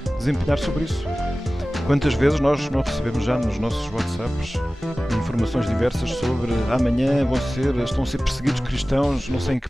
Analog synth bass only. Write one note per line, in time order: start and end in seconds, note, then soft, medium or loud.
0.06 0.24 F1 loud
0.34 0.44 F2 loud
0.49 0.57 F2 loud
0.63 0.81 F1 loud
0.90 1.00 F2 loud
1.05 1.14 F2 loud
1.18 1.36 F1 loud
1.46 1.64 F2 loud
1.74 1.93 E2 loud
2.02 2.39 D2 loud
2.58 2.68 D3 loud
2.73 2.82 D3 loud
2.86 3.04 D2 loud
3.14 3.24 D3 loud
3.29 3.38 D3 loud
3.43 3.61 D2 loud
3.70 3.89 D3 loud
3.98 4.17 F2 loud
4.26 4.45 D2 loud
4.55 4.73 E2 loud
4.82 4.92 E3 medium
4.97 5.06 E3 loud
5.10 5.29 E2 loud
5.39 5.48 E3 loud
5.53 5.62 E3 loud
5.67 5.85 E2 loud
5.95 6.13 E3 loud
6.23 6.41 E2 medium
6.51 6.69 B1 loud
6.79 6.97 C2 loud
7.07 7.17 C3 loud
7.21 7.30 C3 loud
7.35 7.53 C2 loud
7.63 7.73 C3 loud
7.78 7.86 C3 loud
7.91 8.09 C2 loud
8.19 8.37 C3 loud
8.47 8.65 B2 loud
8.75 8.93 G1 loud
9.03 9.21 F1 medium
9.31 9.49 F2 loud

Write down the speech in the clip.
desempenhar sobre isso. Quantas vezes nós não recebemos já nos nossos WhatsApps informações diversas sobre amanhã vão ser, estão a ser perseguidos cristãos, não sei em que